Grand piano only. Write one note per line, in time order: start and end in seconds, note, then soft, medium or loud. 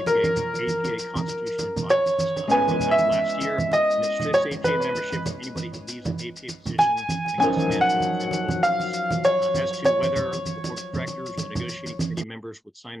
0.07 1.95 A#4 medium
1.90 2.53 C#5 medium
2.51 2.93 G#5 medium
2.91 3.75 E5 loud
3.73 4.36 D#5 medium
4.34 4.41 C#5 medium
4.64 5.22 B4 medium
6.79 7.36 G#5 medium
7.40 7.82 G#5 medium
7.81 8.65 F#5 medium
8.63 9.26 F5 medium
9.25 9.84 C#5 medium
9.85 11.95 C#5 medium